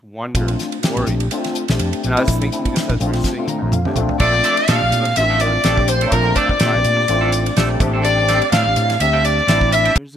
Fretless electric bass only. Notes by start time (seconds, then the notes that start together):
0.35 A#1
0.96 A#1
1.07 A#1
1.69 A#1
1.80 F2
1.94 muted fretless electric bass stroke
2.04 A#1
2.28 A#1
2.90 A#1
3.01 A#1
3.62 A#1
3.73 F2
3.86 muted fretless electric bass stroke
3.96 A#1
4.20 A#1
4.69 A#2
4.82 A#1
4.92 A#2
5.17 A1
5.65 A#1
6.12 A#1
6.61 A#2
6.75 A#1
6.85 A#2
7.09 A1
7.57 A#1
7.80 A1
8.52 A2
8.66 A1
8.76 A2
9.00 D2
9.48 A1